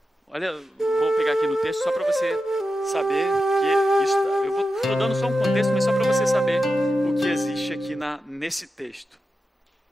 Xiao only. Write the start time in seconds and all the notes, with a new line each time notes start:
0.80 A4
1.81 C5
2.00 D5
2.16 C5
2.31 A4
2.44 A4
2.60 G4
4.83 C5